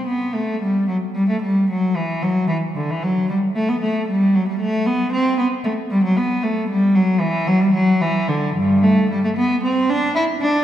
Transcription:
0.07 B3
0.34 A3
0.62 G3
0.88 F#3
1.15 G3
1.29 A3
1.42 G3
1.70 F#3
1.97 E3
2.23 F#3
2.49 E3
2.76 D3
2.91 E3
3.03 F#3
3.30 G3
3.55 A3
3.69 B3
3.81 A3
4.08 G3
4.35 F#3
4.48 G3
4.61 A3
4.86 B3
5.12 C4
5.38 B3
5.64 A3
5.90 G3
6.04 F#3
6.17 B3
6.43 A3
6.69 G3
6.95 F#3
7.20 E3
7.47 F#3
7.60 G3
7.73 F#3
8.01 E3
8.28 D3
8.57 G2
8.83 A3
9.10 G3
9.24 A3
9.37 B3
9.64 C4
9.90 D4
10.15 E4
10.41 D4

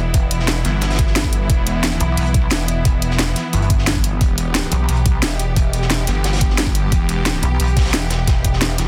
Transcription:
Already playing: E1 E3 B3 E4
0.14 kick, closed hi-hat
0.31 closed hi-hat
0.40 snare
0.48 snare, closed hi-hat
0.64 G1, snare, closed hi-hat
0.81 snare, closed hi-hat
0.90 snare, closed hi-hat
0.95 snare, closed hi-hat
0.99 kick, closed hi-hat
1.07 snare
1.15 snare, closed hi-hat
1.24 kick
1.32 closed hi-hat
1.50 E1, kick, closed hi-hat
1.67 E1, closed hi-hat
1.84 snare, closed hi-hat
2.00 B1, closed hi-hat
2.17 B1, closed hi-hat, open hi-hat
2.26 closed hi-hat
2.34 kick, closed hi-hat
2.50 E1, snare, closed hi-hat
2.68 closed hi-hat
2.85 kick, closed hi-hat
3.02 closed hi-hat
3.11 snare
3.19 snare, closed hi-hat
3.36 snare, closed hi-hat
3.53 G1, closed hi-hat
3.62 closed hi-hat
3.70 kick, closed hi-hat
3.78 snare
3.86 snare, closed hi-hat
3.96 kick
4.04 closed hi-hat
4.21 E1 G4, kick, closed hi-hat
4.38 E1, closed hi-hat
4.55 snare, closed hi-hat
4.72 B1, closed hi-hat
4.88 B1, closed hi-hat, open hi-hat
4.97 closed hi-hat
5.06 kick, closed hi-hat
5.22 E1, snare, closed hi-hat
5.39 closed hi-hat
5.56 kick, closed hi-hat
5.73 closed hi-hat
5.82 snare
5.90 snare, closed hi-hat
6.07 G1, snare, closed hi-hat
6.24 snare, closed hi-hat
6.33 snare, closed hi-hat
6.36 snare, closed hi-hat
6.40 kick, closed hi-hat
6.50 snare
6.58 snare, closed hi-hat
6.67 kick
6.75 closed hi-hat
6.92 E1, kick, closed hi-hat
7.09 E1, closed hi-hat
7.25 snare, closed hi-hat
7.43 B1, closed hi-hat
7.60 B1, closed hi-hat, open hi-hat
7.68 closed hi-hat
7.76 kick, snare, closed hi-hat
7.81 snare, closed hi-hat
7.85 snare, closed hi-hat
7.89 snare, closed hi-hat
7.93 E1, snare, closed hi-hat
8.10 snare, closed hi-hat
8.28 kick, snare, closed hi-hat
8.44 kick, closed hi-hat
8.53 snare
8.61 snare, closed hi-hat
8.78 E1, snare, closed hi-hat

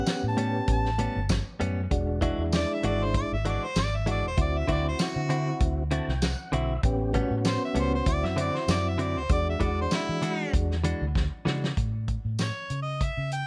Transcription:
Already playing: B3 C#4 G4 F#5
0.06 snare, closed hi-hat, tambourine
0.23 A2
0.28 A5
0.37 A2 G3 B3 C#4, closed hi-hat
0.68 A1, kick, closed hi-hat
0.72 A5
0.85 snare
0.98 A2 G3 B3 C#4, closed hi-hat
1.16 G1
1.29 kick, snare, closed hi-hat, tambourine
1.60 F#2 A2 G3 B3 C#4, closed hi-hat
1.91 E1 G#3 D4 F#4, kick, closed hi-hat
2.21 E3 G#3 D4 E4 F#4, kick, closed hi-hat
2.38 E2
2.53 D5, snare, closed hi-hat, tambourine
2.73 E5
2.83 G#1 E3 G#3 D4 F#4 D5, closed hi-hat
3.04 C5
3.14 D5, kick, closed hi-hat
3.32 G#1 E5
3.45 E3 G#3 D4 F#4 D5, closed hi-hat
3.64 C5
3.76 G#1 D5, snare, closed hi-hat, tambourine
3.96 E5
4.06 E3 G#3 D4 F#4, closed hi-hat
4.11 D5
4.23 E1
4.27 C5
4.37 D2 C4 E4 F#4, kick, closed hi-hat
4.42 D5
4.58 E5
4.68 D2 D3 C4 E4 F#4, kick, closed hi-hat
4.72 D5
4.89 C5
4.99 F#4, snare, closed hi-hat, tambourine
5.16 D3
5.29 D3 C4 E4 F#4, closed hi-hat
5.60 D2, kick, closed hi-hat
5.91 D3 C4 E4 F#4 A5, closed hi-hat
6.08 C2 G5, snare
6.22 F#5, snare, closed hi-hat, tambourine
6.52 B1 D3 C4 E4 F#4 E5, closed hi-hat
6.83 A1 B3 C#4 G4, kick, closed hi-hat
7.13 A2 G3 B3 C#4 F#4, kick, closed hi-hat
7.31 A2
7.45 C5, snare, closed hi-hat, tambourine
7.65 E5
7.75 C#2 A2 G3 B3 C#4, closed hi-hat
7.79 C5
7.95 C5
8.06 D2 C4 E4 F#4 D5, kick, closed hi-hat
8.24 F#2 E5, snare
8.36 D3 F#3 C4 E4, closed hi-hat
8.41 D5
8.55 C5, snare
8.68 F#2 D5, snare, closed hi-hat, tambourine
8.88 E5
8.98 D3 F#3 C4 E4, closed hi-hat
9.02 D5
9.17 D2 C5
9.29 E2 G#3 D4 F#4 D5, kick, closed hi-hat
9.50 E5
9.60 E2 E3 G#3 D4 F#4, kick, closed hi-hat
9.64 D5
9.81 C5
9.91 E4, snare, closed hi-hat, tambourine
10.09 E3
10.22 E3 G#3 D4 F#4, closed hi-hat
10.53 E2, kick, closed hi-hat
10.71 snare
10.84 E3 G#3 D4 F#4, closed hi-hat
11.01 D2
11.15 kick, snare
11.45 C#3 E3 G#3 D4 F#4, snare
11.64 snare
11.77 A2, kick, closed hi-hat
12.08 kick, closed hi-hat
12.25 A2
12.39 C#5, snare, closed hi-hat, tambourine
12.70 C#3, closed hi-hat
12.82 D#5
13.01 E5, kick, closed hi-hat
13.17 C#3
13.32 G5, closed hi-hat

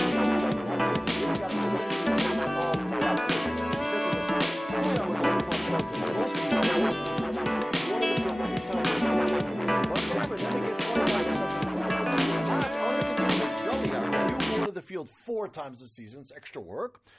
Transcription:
Already playing: D3 B3 D4 F#4 B4 F#5 A5
0.12 D2 D4
0.24 shaker
0.40 closed hi-hat
0.52 E1 G3 E4, kick, closed hi-hat
0.76 D4 E4 G4 B4 E5
0.95 D2, kick, cross-stick, closed hi-hat
1.07 snare, closed hi-hat
1.23 A1, cross-stick
1.35 E1, kick, shaker
1.51 E1 G5, closed hi-hat
1.63 closed hi-hat
1.90 snare
2.06 D2 D4, closed hi-hat
2.18 E4, snare, closed hi-hat
2.46 G1 G4
2.62 closed hi-hat
2.73 B1 D3 A3 E4 C#5, kick, closed hi-hat
3.01 D4 E4 A4 C#5, kick
3.17 B3, cross-stick, closed hi-hat
3.29 snare, closed hi-hat
3.35 C#5
3.45 E2, cross-stick
3.57 shaker
3.73 D4 A5, kick, closed hi-hat
3.85 closed hi-hat
4.13 B1, kick
4.28 B1 D4 E4 A4 C#5, closed hi-hat
4.40 snare, closed hi-hat
4.68 B1, shaker
4.84 closed hi-hat
4.96 E1 G3 E4, kick, closed hi-hat
5.24 D4 E4 G4 B4
5.40 D2, kick, cross-stick, closed hi-hat
5.47 B4
5.52 snare, closed hi-hat
5.67 A1, cross-stick
5.79 E1, kick, shaker
5.95 E1 G5, closed hi-hat
6.07 closed hi-hat
6.35 snare
6.51 D2 D4, closed hi-hat
6.63 E4, snare, closed hi-hat
6.90 G1 G4, shaker
7.06 closed hi-hat
7.18 D2 B3 F#4, kick, closed hi-hat
7.46 D4 F#4 A4 B4, kick
7.62 cross-stick, closed hi-hat
7.73 snare, closed hi-hat
8.01 E4, shaker
8.16 D2 F#5, kick, closed hi-hat
8.20 A5
8.29 closed hi-hat
8.45 B1
8.57 kick
8.73 D2, closed hi-hat
8.85 B1 B3, snare, closed hi-hat
9.01 D2 D4
9.12 shaker
9.28 closed hi-hat
9.40 E1 G3 D4 E4, kick, closed hi-hat
9.68 D4 E4 G4 B4
9.84 D2, kick, cross-stick, closed hi-hat
9.96 snare, closed hi-hat
10.12 A1, cross-stick
10.23 E1, kick, shaker
10.38 E1 E5 G5, closed hi-hat
10.51 closed hi-hat
10.79 snare
10.95 D2 D4, closed hi-hat
11.07 E4, snare, closed hi-hat
11.35 G1 G4, shaker
11.51 closed hi-hat
11.62 B1 A3 C#5, kick, closed hi-hat
11.90 D4 E4 A4 C#5, kick
12.06 A1 B3, cross-stick
12.12 C#5, closed hi-hat
12.18 snare, closed hi-hat
12.46 shaker
12.51 A5
12.62 D4, kick, closed hi-hat
12.74 closed hi-hat
13.01 kick
13.17 B1 D4 E4 A4 C#5, closed hi-hat
13.29 snare, closed hi-hat
13.57 shaker
13.73 D2, closed hi-hat
13.85 E1 G3, kick, closed hi-hat
14.13 D4 E4 G4 B4
14.28 D2, kick, cross-stick, closed hi-hat
14.40 snare, closed hi-hat
14.48 B4, closed hi-hat
14.56 A1, cross-stick, closed hi-hat
14.62 closed hi-hat

